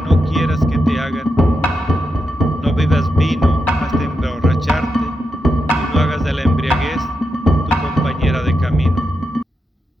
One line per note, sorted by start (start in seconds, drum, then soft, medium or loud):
0.10 taiko medium
0.10 taiko low-mid loud
0.10 taiko mid loud
0.10 taiko high medium
0.10 high woodblock soft
0.24 high woodblock soft
0.35 taiko low-mid medium
0.35 taiko mid medium
0.35 taiko high medium
0.35 high woodblock medium
0.49 taiko low-mid medium
0.49 taiko mid medium
0.61 taiko medium
0.61 taiko low-mid medium
0.61 taiko mid medium
0.61 taiko high medium
0.61 high woodblock soft
0.74 taiko low-mid medium
0.74 taiko mid medium
0.74 taiko high medium
0.74 high woodblock soft
0.87 taiko high medium
0.87 high woodblock medium
1.13 taiko high medium
1.13 high woodblock soft
1.26 taiko high medium
1.26 high woodblock soft
1.38 taiko loud
1.38 taiko low-mid medium
1.38 taiko mid medium
1.38 taiko high medium
1.38 high woodblock medium
1.64 taiko rim medium
1.64 taiko high medium
1.64 high woodblock soft
1.77 high woodblock soft
1.89 taiko low-mid medium
1.89 taiko mid loud
1.89 taiko high medium
1.89 high woodblock medium
2.15 taiko medium
2.15 taiko high medium
2.15 high woodblock soft
2.28 high woodblock soft
2.40 taiko low-mid loud
2.40 taiko mid loud
2.40 taiko high medium
2.40 high woodblock soft
2.66 taiko medium
2.66 taiko low-mid medium
2.66 taiko mid medium
2.66 taiko high medium
2.66 high woodblock soft
2.78 taiko low-mid medium
2.78 taiko mid medium
2.78 taiko high medium
2.78 high woodblock soft
2.90 taiko low-mid medium
2.90 taiko mid loud
2.90 taiko high medium
2.90 high woodblock medium
3.16 taiko low-mid medium
3.16 taiko mid loud
3.16 taiko high medium
3.16 high woodblock soft
3.31 taiko high medium
3.31 high woodblock soft
3.42 taiko loud
3.42 taiko low-mid medium
3.42 taiko mid loud
3.42 taiko high medium
3.42 high woodblock medium
3.68 taiko rim medium
3.68 taiko high medium
3.68 high woodblock soft
3.81 taiko high medium
3.81 high woodblock soft
3.93 taiko low-mid loud
3.93 taiko mid medium
3.93 taiko high medium
3.93 high woodblock medium
4.19 taiko medium
4.19 taiko high soft
4.19 high woodblock soft
4.31 high woodblock soft
4.44 taiko low-mid loud
4.44 taiko mid loud
4.44 taiko high medium
4.44 high woodblock soft
4.68 taiko rim medium
4.68 taiko medium
4.68 taiko high medium
4.68 high woodblock soft
4.81 taiko high medium
4.81 high woodblock soft
4.95 taiko high medium
4.95 high woodblock medium
5.20 taiko high soft
5.32 taiko high medium
5.32 high woodblock soft
5.45 taiko loud
5.45 taiko low-mid loud
5.45 taiko mid loud
5.45 taiko high medium
5.45 high woodblock medium
5.69 taiko rim medium
5.69 taiko high soft
5.69 high woodblock soft
5.83 taiko high medium
5.83 high woodblock soft
5.95 taiko low-mid medium
5.95 taiko mid loud
5.95 taiko high medium
5.95 high woodblock medium
6.21 taiko medium
6.21 taiko high medium
6.21 high woodblock soft
6.34 high woodblock soft
6.46 taiko low-mid medium
6.46 taiko mid loud
6.46 taiko high medium
6.46 high woodblock soft
6.71 taiko rim medium
6.71 taiko medium
6.71 taiko high medium
6.71 high woodblock soft
6.83 taiko high medium
6.83 high woodblock soft
6.95 taiko high medium
6.95 high woodblock medium
7.21 taiko high medium
7.21 high woodblock soft
7.33 taiko high medium
7.33 high woodblock soft
7.46 taiko medium
7.46 taiko low-mid loud
7.46 taiko mid loud
7.46 taiko high medium
7.46 high woodblock medium
7.71 taiko rim medium
7.71 taiko high soft
7.71 high woodblock soft
7.84 high woodblock soft
7.96 taiko low-mid medium
7.96 taiko mid loud
7.96 taiko high medium
7.96 high woodblock medium
8.22 taiko medium
8.22 taiko low-mid loud
8.22 taiko mid loud
8.22 taiko high soft
8.35 high woodblock soft
8.47 taiko low-mid medium
8.47 taiko mid medium
8.47 taiko high medium
8.47 high woodblock soft
8.60 taiko low-mid medium
8.60 taiko mid medium
8.72 taiko medium
8.72 taiko low-mid medium
8.72 taiko mid medium
8.84 taiko low-mid medium
8.84 taiko mid medium
8.84 taiko high soft
8.84 high woodblock soft
8.97 taiko high medium
8.97 high woodblock medium
9.23 taiko high soft
9.23 high woodblock soft
9.35 taiko high medium
9.35 high woodblock soft